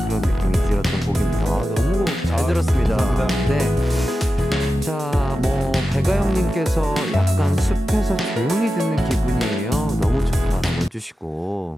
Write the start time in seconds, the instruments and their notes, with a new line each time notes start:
Already playing: slap bass A1, ambient pad E3 A3 F#4, synth pluck F#5
0.10 open hi-hat
0.23 wobble bass E1, grand piano G#3 B3 E4 G#4, ambient pad B3 G#4, kick, open hi-hat
0.41 open hi-hat
0.54 grand piano G#3 B3 E4 G#4, kick, open hi-hat
0.71 open hi-hat
0.84 slap bass E1, snare, open hi-hat
1.02 snare, open hi-hat
1.15 grand piano G#3 B3 E4 G#4, kick, open hi-hat
1.32 wobble bass G#1, open hi-hat
1.46 grand piano G#3 B3 E4 B4, open hi-hat
1.63 open hi-hat
1.76 grand piano G#3 B3 E4 C#5, kick, open hi-hat
1.94 grand piano G#3 B3 E4 G#4, open hi-hat
2.07 snare, open hi-hat
2.24 wobble bass E2, open hi-hat
2.38 open hi-hat
2.55 open hi-hat
2.68 grand piano G#3 B3 E4 G#4, kick, open hi-hat
2.85 slap bass B1, open hi-hat
2.99 grand piano G#3 B3 E4 G#4, kick, open hi-hat
3.16 open hi-hat
3.29 snare, open hi-hat
3.46 slap bass G#1, open hi-hat
3.60 grand piano G#3 B3 E4 B4, open hi-hat
3.77 wobble bass B1, open hi-hat
3.90 open hi-hat
4.08 grand piano G#3 B3 E4 G#4, open hi-hat
4.21 kick, snare, open hi-hat
4.38 slap bass E1, grand piano G#3 B3 E4 G#4, open hi-hat
4.52 slap bass C#2, grand piano G#3 B3 E4 C#5, snare
4.60 open hi-hat
4.69 open hi-hat
4.82 open hi-hat
4.99 open hi-hat
5.13 wobble bass F#1, ambient pad A3 F#4, grand piano A3 C#4 E4 F#4, kick, open hi-hat
5.30 open hi-hat
5.43 grand piano A3 C#4 E4 F#4, kick, open hi-hat
5.61 open hi-hat
5.74 slap bass F#1, snare, open hi-hat
5.92 snare, open hi-hat
6.05 grand piano A3 C#4 E4 F#4, kick, open hi-hat
6.22 wobble bass A1, open hi-hat
6.35 grand piano A3 C#4 E4 A4, open hi-hat
6.53 open hi-hat
6.66 grand piano A3 C#4 E4 B4, kick, open hi-hat
6.83 grand piano A3 C#4 E4 F#4, open hi-hat
6.96 snare, open hi-hat
7.14 wobble bass F#2, synth pluck E5, open hi-hat
7.27 synth pluck E5, open hi-hat
7.44 open hi-hat
7.47 open hi-hat
7.53 open hi-hat
7.58 grand piano A3 C#4 E4 F#4, ambient pad E4, kick, open hi-hat
7.75 open hi-hat
7.88 grand piano A3 C#4 E4 F#4, kick, open hi-hat
8.06 open hi-hat
8.19 snare
8.36 synth pluck B4, open hi-hat
8.50 grand piano A3 C#4 E4 A4, open hi-hat
8.67 open hi-hat
8.80 synth pluck C#5, open hi-hat
8.97 slap bass A1, grand piano A3 C#4 E4 F#4, open hi-hat
9.11 kick, snare, open hi-hat
9.28 grand piano A3 C#4 E4 F#4, open hi-hat
9.41 grand piano A3 C#4 E4 B4, snare, open hi-hat
9.58 open hi-hat
9.72 slap bass A1, open hi-hat
9.89 open hi-hat
10.02 wobble bass E1, ambient pad E3 B3 G#4, grand piano G#3 B3 E4 G#4, kick, open hi-hat
10.20 open hi-hat
10.22 open hi-hat
10.26 open hi-hat
10.28 open hi-hat
10.31 open hi-hat
10.33 grand piano G#3 B3 E4 G#4, kick, open hi-hat
10.50 open hi-hat
10.64 slap bass E1, snare, open hi-hat
10.81 snare, open hi-hat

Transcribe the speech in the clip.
그런 느낌이 네. 들었던 곡입니다. 아, 너무 잘 아, 들었습니다. 감사합니다. 네. 자, 뭐, 배가영님께서 약간 숲에서 조용히 듣는 기분이에요. 너무 좋다라고 해주시고.